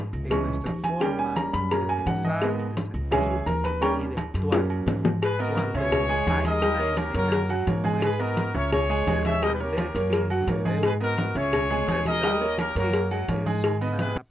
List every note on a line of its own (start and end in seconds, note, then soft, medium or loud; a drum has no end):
0.13 0.62 C#2 loud
0.13 high conga soft
0.13 low agogo medium
0.30 0.54 E3 medium
0.30 0.54 G#3 medium
0.30 0.55 C#4 medium
0.30 0.80 C#6 medium
0.30 cowbell loud
0.30 high conga soft
0.30 low conga medium
0.30 low agogo loud
0.49 high conga soft
0.49 low conga medium
0.66 1.48 D#2 medium
0.66 cowbell medium
0.66 high conga medium
0.66 low timbale medium
0.66 low agogo medium
0.84 1.01 G#5 loud
0.84 cowbell medium
0.84 high conga medium
0.84 low agogo medium
1.00 1.67 G3 medium
1.00 1.68 A#3 medium
1.00 1.68 C#4 medium
1.00 1.18 G5 medium
1.00 cowbell loud
1.00 low agogo loud
1.19 1.36 G#5 loud
1.19 high conga soft
1.36 1.53 A#5 medium
1.36 cowbell medium
1.36 high conga loud
1.36 low timbale medium
1.36 low agogo loud
1.53 2.03 F#2 loud
1.53 1.71 B5 loud
1.53 cowbell medium
1.53 high conga soft
1.71 2.21 F#3 medium
1.71 2.21 A#3 medium
1.71 2.22 C#4 medium
1.71 1.88 A#5 medium
1.71 cowbell loud
1.71 high conga soft
1.71 low agogo loud
1.89 2.06 G#5 loud
1.89 high conga soft
1.89 low agogo loud
2.06 2.88 G#2 medium
2.06 2.24 F#5 medium
2.06 cowbell medium
2.06 high conga medium
2.06 low timbale medium
2.06 low agogo medium
2.24 2.73 D#5 medium
2.24 high conga medium
2.24 low agogo medium
2.41 2.65 G#3 medium
2.41 2.65 A#3 medium
2.41 2.65 B3 medium
2.41 cowbell loud
2.41 low agogo loud
2.59 high conga soft
2.59 low agogo medium
2.77 cowbell medium
2.77 high conga loud
2.77 low timbale medium
2.94 3.43 C#2 loud
2.94 high conga soft
2.94 low agogo medium
3.11 3.35 E3 medium
3.11 3.35 G#3 medium
3.11 3.35 C#4 medium
3.11 3.44 G#4 medium
3.11 3.44 C#5 medium
3.11 3.44 E5 medium
3.11 3.44 G#5 medium
3.11 cowbell loud
3.11 high conga soft
3.11 low conga medium
3.11 low agogo loud
3.30 high conga soft
3.46 4.28 D#2 loud
3.46 3.64 A#4 medium
3.46 3.64 A#5 medium
3.46 cowbell medium
3.46 high conga medium
3.46 low timbale medium
3.46 low agogo medium
3.64 3.81 B4 medium
3.64 3.81 B5 loud
3.64 cowbell medium
3.64 high conga medium
3.64 low agogo medium
3.81 4.05 G3 medium
3.81 4.05 A#3 medium
3.81 4.05 C#4 medium
3.81 3.92 C#5 medium
3.81 3.93 G5 medium
3.81 3.92 A#5 medium
3.81 3.92 C#6 loud
3.81 cowbell loud
3.81 high conga soft
3.81 low agogo loud
4.00 high conga soft
4.17 cowbell medium
4.17 high conga loud
4.17 low timbale medium
4.17 low agogo loud
4.34 4.83 F#2 loud
4.34 cowbell medium
4.34 high conga soft
4.51 5.02 F#3 medium
4.51 5.02 A#3 medium
4.51 5.02 C#4 medium
4.51 cowbell loud
4.51 high bongo loud
4.51 low agogo medium
4.70 high conga soft
4.70 low agogo loud
4.86 5.69 G#2 loud
4.86 cowbell medium
4.86 low bongo medium
4.86 high conga medium
4.86 low timbale medium
4.86 low agogo medium
5.05 low bongo medium
5.05 high conga medium
5.05 low agogo medium
5.22 5.39 G#4 medium
5.22 5.39 B4 medium
5.22 cowbell loud
5.22 low agogo loud
5.39 5.68 B3 medium
5.39 5.75 F#4 medium
5.39 5.68 A#4 medium
5.39 5.75 A#4 medium
5.39 5.68 D#5 medium
5.39 high conga soft
5.39 low agogo medium
5.57 cowbell medium
5.57 high conga loud
5.57 low timbale medium
5.74 6.23 C#2 loud
5.74 6.03 C#4 medium
5.74 6.41 G#4 medium
5.74 6.03 C#5 medium
5.74 6.41 C#5 loud
5.74 6.04 E5 medium
5.74 high conga soft
5.74 low agogo medium
5.92 cowbell loud
5.92 high conga soft
5.92 low conga medium
5.92 low agogo loud
6.09 6.24 G#3 medium
6.09 6.24 G#4 loud
6.09 6.24 G#5 loud
6.09 high conga soft
6.27 7.09 D#2 loud
6.27 6.56 G#3 medium
6.27 6.56 G#4 medium
6.27 6.56 G#5 medium
6.27 cowbell medium
6.27 high conga medium
6.27 low timbale medium
6.27 low agogo medium
6.45 6.97 A#4 medium
6.45 6.98 D#5 loud
6.45 cowbell medium
6.45 high conga medium
6.45 low agogo medium
6.62 6.76 G3 medium
6.62 6.76 G4 medium
6.62 6.77 G5 medium
6.62 cowbell loud
6.62 high conga soft
6.62 low agogo loud
6.79 7.08 A#3 medium
6.79 7.08 A#4 medium
6.79 7.09 C#5 medium
6.79 high conga soft
6.97 7.15 G4 medium
6.97 7.14 A#4 medium
6.97 cowbell medium
6.97 high conga loud
6.97 low timbale medium
6.97 low agogo loud
7.14 7.63 F#2 loud
7.14 7.43 A#3 medium
7.14 7.48 F#4 medium
7.14 7.43 A#4 medium
7.14 7.48 A#4 medium
7.14 7.44 C#5 medium
7.14 cowbell medium
7.14 high conga soft
7.32 cowbell loud
7.32 high conga soft
7.32 low agogo medium
7.49 7.64 F#3 loud
7.49 7.64 F#4 medium
7.49 7.64 F#5 loud
7.49 high conga soft
7.49 low agogo loud
7.67 8.49 G#2 medium
7.67 7.81 A#3 medium
7.67 7.81 A#4 medium
7.67 7.82 C#5 medium
7.67 cowbell medium
7.67 high conga medium
7.67 low timbale medium
7.67 low agogo medium
7.84 8.13 G#3 loud
7.84 8.13 G#4 medium
7.84 8.13 G#5 medium
7.84 high conga medium
7.84 low agogo medium
8.02 8.20 G#4 medium
8.02 8.19 B4 medium
8.02 cowbell loud
8.02 high conga soft
8.02 low agogo loud
8.19 8.48 B3 medium
8.19 8.56 F#4 medium
8.19 8.49 A#4 medium
8.19 8.54 A#4 medium
8.19 8.49 D#5 medium
8.19 high conga soft
8.19 low agogo medium
8.37 cowbell medium
8.37 high conga loud
8.37 low timbale medium
8.54 9.04 C#2 loud
8.54 8.83 C#4 medium
8.54 8.73 A#4 medium
8.54 8.83 C#5 medium
8.54 8.72 C#5 loud
8.54 8.84 E5 medium
8.54 high conga soft
8.54 low agogo medium
8.72 9.22 G#4 medium
8.72 9.22 C#5 loud
8.72 cowbell loud
8.72 high conga soft
8.72 low conga medium
8.72 low agogo loud
8.90 9.04 G#3 loud
8.90 9.04 G#4 loud
8.90 9.04 G#5 loud
8.90 high conga soft
9.07 9.89 D#2 loud
9.07 9.36 G#3 medium
9.07 9.36 G#4 medium
9.07 9.36 G#5 medium
9.07 cowbell medium
9.07 high conga medium
9.07 low timbale medium
9.07 low agogo medium
9.25 9.42 C#5 medium
9.25 9.41 E5 loud
9.25 cowbell medium
9.25 high conga medium
9.25 low agogo medium
9.42 9.57 G3 medium
9.42 9.57 G4 medium
9.42 9.54 A#4 medium
9.42 9.53 D#5 loud
9.42 9.57 G5 medium
9.42 cowbell loud
9.42 low agogo loud
9.53 9.60 B4 medium
9.60 9.89 A#3 medium
9.60 10.13 G4 medium
9.60 10.30 A#4 medium
9.60 9.89 A#4 medium
9.60 9.89 C#5 medium
9.60 high conga soft
9.77 cowbell medium
9.77 high conga loud
9.77 low timbale medium
9.77 low agogo loud
9.95 10.44 F#2 loud
9.95 10.24 A#3 medium
9.95 10.24 A#4 medium
9.95 10.24 C#5 medium
9.95 cowbell medium
9.95 high conga soft
10.13 cowbell loud
10.13 high conga soft
10.13 low agogo loud
10.30 10.45 F#3 medium
10.30 10.45 F#4 medium
10.30 10.45 F#5 loud
10.30 high conga soft
10.30 low agogo loud
10.47 11.29 G#2 loud
10.47 10.62 A#3 medium
10.47 10.63 A#4 medium
10.47 10.63 C#5 medium
10.47 cowbell medium
10.47 high conga loud
10.47 low timbale medium
10.47 low agogo medium
10.65 10.94 G#3 medium
10.65 10.94 G#4 loud
10.65 10.94 G#5 medium
10.65 high conga medium
10.65 low agogo medium
10.83 10.92 G#4 medium
10.83 10.92 B4 medium
10.83 cowbell loud
10.83 low agogo loud
11.00 11.29 B3 medium
11.00 11.34 F#4 medium
11.00 11.30 A#4 medium
11.00 11.34 A#4 medium
11.00 11.30 D#5 medium
11.00 low agogo medium
11.18 cowbell medium
11.18 high conga loud
11.18 low timbale medium
11.35 11.84 C#2 loud
11.35 11.64 C#4 medium
11.35 12.06 G#4 medium
11.35 11.64 C#5 medium
11.35 12.06 C#5 loud
11.35 11.65 E5 medium
11.35 high conga soft
11.35 low agogo medium
11.53 cowbell loud
11.53 high conga soft
11.53 low conga medium
11.53 low agogo loud
11.70 11.85 G#3 medium
11.70 11.85 G#4 loud
11.70 11.85 G#5 medium
11.70 high conga soft
11.88 12.70 D#2 loud
11.88 12.17 G#3 medium
11.88 12.17 G#4 medium
11.88 12.17 G#5 medium
11.88 cowbell medium
11.88 high conga medium
11.88 low timbale medium
11.88 low agogo medium
12.06 12.55 A#4 medium
12.06 12.55 D#5 loud
12.06 cowbell medium
12.06 high conga medium
12.06 low agogo medium
12.23 12.38 G3 medium
12.23 12.38 G4 medium
12.23 12.38 G5 medium
12.23 cowbell loud
12.23 low agogo loud
12.41 12.70 A#3 medium
12.41 12.70 A#4 medium
12.41 12.70 C#5 medium
12.41 high conga soft
12.58 12.76 G4 medium
12.58 12.75 A#4 loud
12.58 cowbell medium
12.58 high conga loud
12.58 low timbale medium
12.58 low agogo loud
12.75 13.25 F#2 loud
12.75 13.05 A#3 medium
12.75 13.09 F#4 medium
12.75 13.05 A#4 medium
12.75 13.09 A#4 medium
12.75 13.05 C#5 medium
12.75 cowbell medium
12.75 high conga soft
12.93 cowbell loud
12.93 high conga soft
12.93 low agogo medium
13.11 13.25 F#3 loud
13.11 13.25 F#4 loud
13.11 13.26 F#5 loud
13.11 high conga soft
13.11 low agogo loud
13.28 14.10 G#2 loud
13.28 13.43 A#3 medium
13.28 13.43 A#4 medium
13.28 13.43 C#5 medium
13.28 cowbell medium
13.28 high conga loud
13.28 low timbale medium
13.28 low agogo medium
13.46 13.75 G#3 medium
13.46 13.75 G#4 loud
13.46 13.75 G#5 medium
13.46 high conga medium
13.46 low agogo medium
13.64 cowbell loud
13.64 high conga soft
13.64 low agogo loud
13.81 14.10 B3 medium
13.81 14.10 B4 medium
13.81 14.10 D#5 medium
13.81 high conga soft
13.81 low agogo medium
13.99 14.18 G#4 medium
13.99 14.18 B4 medium
13.99 cowbell medium
13.99 high conga loud
13.99 low timbale medium